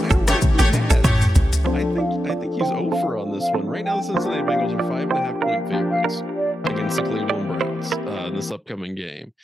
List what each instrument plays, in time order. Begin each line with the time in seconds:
Already playing: synth keys E3 A3 C#4 G4
0.10 log drum bass G1, clean electric guitar C#4 A4, kick, shaker
0.28 horn section A3 G4 C#5, cross-stick, low bongo, shaker
0.42 kick, high tom, low conga, shaker
0.59 log drum bass A1, horn section A3 G4 C#5, clean electric guitar A#3 G4, high bongo, shaker
0.73 mid tom, low bongo, shaker
0.90 log drum bass A1, clean electric guitar C#4 A4, shaker
1.04 log drum bass A2, horn section A3 G4 C#5, clean electric guitar E4 C#5, kick, mid tom, high bongo, shaker
1.21 mid tom, shaker
1.35 log drum bass A1, floor tom, low conga, shaker
1.53 floor tom, shaker
1.64 synth keys F3 C4 D4, clean electric guitar F4 C5
1.69 synth keys A4
1.98 clean electric guitar F4 D5, flute F5
2.29 clean electric guitar F4 D5
2.61 clean electric guitar E4 C5, flute G5
2.92 clean electric guitar C4 A4, flute F5
3.41 flute F5
3.54 clean electric guitar C4 A4
3.86 flute G5
4.14 synth keys F3 A#3 D4, clean electric guitar F4 C5
4.19 synth keys F#4
4.25 synth keys G4
4.48 clean electric guitar F4 D5, flute F5
4.79 clean electric guitar F4 D5
5.11 clean electric guitar E4 C5, flute G5
5.42 clean electric guitar D4 A#4, flute F5
5.72 synth keys F3 A#3 D4 G4
5.91 flute F5
6.04 clean electric guitar D4 A#4
6.36 flute D5
6.64 synth keys E3 A#3 C4, clean electric guitar E4 C5
6.69 synth keys G4
6.98 clean electric guitar F4 D5
7.29 clean electric guitar G4 D5
7.61 clean electric guitar E4 C5
7.92 clean electric guitar E4 A#4